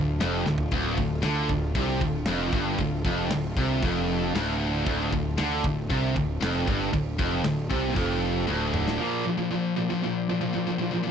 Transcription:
Already playing: picked electric bass D1, distorted electric guitar D2, string section D3 A3 D4 F4
0.20 picked electric bass F1, distorted electric guitar F2, snare, crash
0.45 picked electric bass D1, distorted electric guitar D2, snare
0.58 floor tom
0.71 picked electric bass D1, distorted electric guitar D2, string section C4, kick, crash
0.97 picked electric bass D1, distorted electric guitar D2, kick, crash
1.22 picked electric bass D2, distorted electric guitar D3, snare, crash
1.49 picked electric bass D1, distorted electric guitar D2, kick, crash
1.75 picked electric bass C2, distorted electric guitar C3, kick, crash
2.01 picked electric bass D1, distorted electric guitar D2, kick, crash
2.26 picked electric bass F1, distorted electric guitar F2, snare, crash
2.52 picked electric bass G1, distorted electric guitar G2, kick, crash
2.78 picked electric bass D1, distorted electric guitar D2, kick, crash
3.04 picked electric bass F1, distorted electric guitar F2, kick, crash
3.30 picked electric bass D1, distorted electric guitar D2, snare, crash
3.56 picked electric bass C2, distorted electric guitar C3, kick, crash
3.83 picked electric bass F1, distorted electric guitar F2, kick, crash
4.09 crash
4.34 picked electric bass D1, distorted electric guitar D2, snare, crash
4.61 crash
4.86 picked electric bass D1, distorted electric guitar D2, kick, crash
5.12 picked electric bass D1, distorted electric guitar D2, kick, crash
5.38 picked electric bass D2, distorted electric guitar D3, snare, crash
5.63 picked electric bass D1, distorted electric guitar D2, kick, crash
5.90 picked electric bass C2, distorted electric guitar C3, kick, crash
6.15 picked electric bass D1, distorted electric guitar D2, kick, crash
6.41 picked electric bass F1, distorted electric guitar F2, snare, crash
6.67 picked electric bass G1, distorted electric guitar G2, kick, crash
6.93 picked electric bass D1, distorted electric guitar D2, kick, crash
7.18 picked electric bass F1, distorted electric guitar F2, kick, crash
7.44 picked electric bass D1, distorted electric guitar D2, snare, crash
7.69 picked electric bass C2, distorted electric guitar C3, kick, crash
7.96 picked electric bass F1, distorted electric guitar F2, kick, crash
8.22 crash
8.47 picked electric bass D1, distorted electric guitar D2, high tom
8.74 mid tom
8.88 snare
8.99 distorted electric guitar A#2 F3 A#3, string section A#3 F4 C5 D5
9.25 distorted electric guitar A#2 F3
9.37 distorted electric guitar A#2 F3
9.51 distorted electric guitar A#2 F3
9.76 distorted electric guitar A#2 F3
9.90 distorted electric guitar A#2 F3
10.03 distorted electric guitar A#2 F3
10.29 distorted electric guitar A#2 F3
10.41 distorted electric guitar A#2 F3
10.53 distorted electric guitar A#2 F3
10.67 distorted electric guitar A#2 F3
10.78 distorted electric guitar A#2 F3
10.91 distorted electric guitar A#2 F3
11.03 distorted electric guitar A#2 F3

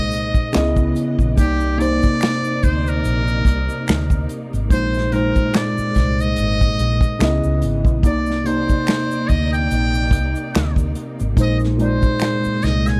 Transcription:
Already playing: fingered electric bass C2, tine electric piano A#2 G#3 D#4 C5, string section C3 G#3 A#3 D#5, muted trumpet D#5
0.11 closed hi-hat, shaker
0.34 kick, shaker
0.52 fingered electric bass C#2, tine electric piano C#3 B3 E4, string section C#3 E3 B3, finger snap, snare, closed hi-hat, shaker
0.58 tine electric piano D#5
0.76 kick, shaker
0.96 closed hi-hat, shaker
1.19 fingered electric bass A#1, kick, shaker
1.36 fingered electric bass C2, tine electric piano C3 A#3 D#4, string section C3 A#3 D#4 D5, muted trumpet G4, kick, closed hi-hat, shaker
1.41 tine electric piano D5
1.60 shaker
1.76 tine electric piano C3 A#3 D#4, muted trumpet D5
1.80 tine electric piano C5, closed hi-hat
2.02 muted fingered electric bass stroke, kick, closed hi-hat, shaker
2.21 finger snap, closed hi-hat, shaker
2.23 finger snap, snare
2.44 shaker
2.63 fingered electric bass D2, muted trumpet C5, kick, closed hi-hat, shaker
2.87 muted trumpet A#4, shaker
3.05 fingered electric bass A#1, closed hi-hat, shaker
3.28 shaker
3.45 fingered electric bass C2, kick, closed hi-hat, shaker
3.69 closed hi-hat, shaker
3.88 fingered electric bass D2, finger snap, snare, closed hi-hat, shaker
4.10 kick, shaker
4.29 closed hi-hat, shaker
4.53 fingered electric bass G#1, closed hi-hat, shaker
4.69 fingered electric bass A#1, tine electric piano A#2 G#3 D#4, string section G#3, muted trumpet C5, kick, closed hi-hat, shaker
4.74 tine electric piano C5
4.94 snare, shaker
5.11 tine electric piano A#2 G#3 D#4, muted trumpet A#4, closed hi-hat
5.16 tine electric piano C5
5.36 kick, closed hi-hat, shaker
5.53 muted trumpet D5, finger snap, snare, closed hi-hat, shaker
5.78 muted fingered electric bass stroke, shaker
5.94 fingered electric bass C2, kick, snare, closed hi-hat, shaker
6.18 muted trumpet D#5, closed hi-hat, shaker
6.36 fingered electric bass G#1, closed hi-hat, shaker
6.61 kick, shaker
6.79 fingered electric bass A#1, closed hi-hat, shaker
7.01 kick, shaker
7.19 fingered electric bass C#2, tine electric piano C#3 B3 E4, string section C#3 E3 B3, finger snap, snare, closed hi-hat, shaker
7.24 tine electric piano D#5
7.44 fingered electric bass C#2, shaker
7.62 fingered electric bass G#1, closed hi-hat, shaker
7.85 fingered electric bass A#1, kick, shaker
8.01 fingered electric bass C2, string section C3 A#3 D#4 D5, tine electric piano C3 A#3, muted trumpet D5, kick, closed hi-hat, shaker
8.06 tine electric piano D#4 D5
8.26 shaker
8.30 snare
8.44 tine electric piano C3 A#3 D#4, muted trumpet C5, closed hi-hat
8.49 tine electric piano D5
8.69 muted fingered electric bass stroke, kick, shaker
8.87 finger snap, snare, closed hi-hat, shaker
9.11 shaker
9.28 fingered electric bass D2, muted trumpet D#5, kick, closed hi-hat, shaker
9.53 muted trumpet G5, closed hi-hat, shaker
9.71 fingered electric bass A#1, closed hi-hat, shaker
9.94 shaker
10.11 fingered electric bass C2, kick, closed hi-hat, shaker
10.35 closed hi-hat, shaker
10.55 fingered electric bass D2, finger snap, snare, closed hi-hat, shaker
10.76 kick, shaker
10.95 closed hi-hat, shaker
11.20 fingered electric bass G#1, closed hi-hat, shaker
11.35 fingered electric bass A#1, tine electric piano A#2 G#3 D#4, string section G#3, kick, closed hi-hat, shaker
11.40 tine electric piano C5, muted trumpet D#5
11.60 snare, shaker
11.77 tine electric piano A#2 G#3 D#4, closed hi-hat
11.81 muted trumpet C5, tine electric piano D5
12.02 kick, shaker
12.20 finger snap, closed hi-hat, shaker
12.22 finger snap, snare
12.44 muted fingered electric bass stroke, shaker
12.62 fingered electric bass C2, muted trumpet D#5, snare, closed hi-hat, shaker
12.87 muted trumpet G#5, snare, shaker

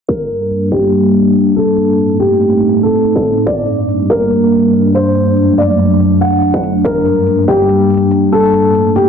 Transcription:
0.09 ambient pad G2 G3 A#3 D4, grand piano A#4, kick, closed hi-hat
0.30 closed hi-hat
0.51 closed hi-hat
0.72 grand piano G4, kick, closed hi-hat
0.93 closed hi-hat
1.14 closed hi-hat
1.18 closed hi-hat
1.21 closed hi-hat
1.35 closed hi-hat
1.56 grand piano A4, closed hi-hat
1.77 ambient pad A2 A3 C4 D#4, closed hi-hat
1.99 closed hi-hat
2.20 grand piano G4, closed hi-hat
2.41 closed hi-hat
2.62 closed hi-hat
2.83 grand piano A4, closed hi-hat
2.87 closed hi-hat
2.90 closed hi-hat
3.04 closed hi-hat
3.16 kick
3.25 closed hi-hat
3.46 ambient pad G2 G3 A#3 D4, grand piano D5, kick, closed hi-hat
3.68 closed hi-hat
3.89 closed hi-hat
4.10 grand piano A#4, kick, closed hi-hat
4.31 closed hi-hat
4.52 closed hi-hat
4.56 closed hi-hat
4.59 closed hi-hat
4.73 closed hi-hat
4.94 grand piano C5, closed hi-hat
5.15 ambient pad F#2 F#3 A3, closed hi-hat
5.37 closed hi-hat
5.58 grand piano D5, closed hi-hat
5.79 closed hi-hat
6.00 closed hi-hat
6.21 grand piano F#5, closed hi-hat
6.25 closed hi-hat
6.28 closed hi-hat
6.42 closed hi-hat
6.54 kick
6.63 closed hi-hat
6.85 ambient pad G2 G3 A#3, grand piano A#4, kick, closed hi-hat
7.06 closed hi-hat
7.27 closed hi-hat
7.48 grand piano G4, kick, closed hi-hat
7.69 closed hi-hat
7.90 closed hi-hat
7.94 closed hi-hat
7.97 closed hi-hat
8.11 closed hi-hat
8.32 grand piano A4, closed hi-hat
8.54 ambient pad A2 A3 C4 D#4, closed hi-hat
8.75 closed hi-hat
8.96 grand piano G4, closed hi-hat

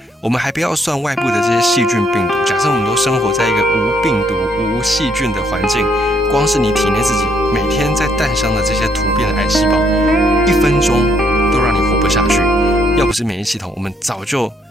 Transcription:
1.16 sub bass G#1, pedal steel guitar F4, synth texture C5 C6
1.21 ambient pad G#3
1.47 ambient pad D#4
2.29 pedal steel guitar G4
2.37 ambient pad C5
2.59 ambient pad G5
2.86 ambient pad A#4
3.40 pedal steel guitar A#4
5.64 pedal steel guitar G#4
6.75 pedal steel guitar G4
9.55 pedal steel guitar D#4
10.08 pedal steel guitar F4
11.19 pedal steel guitar G4
12.30 pedal steel guitar F4

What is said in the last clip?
我们还不要算外部的这些细菌病毒。假设我们都生活在一个无病毒、无细菌的环境，光是你体内自己每天在诞生的这些突变的癌细胞，一分钟都让你活不下去。要不是免疫系统，我们早就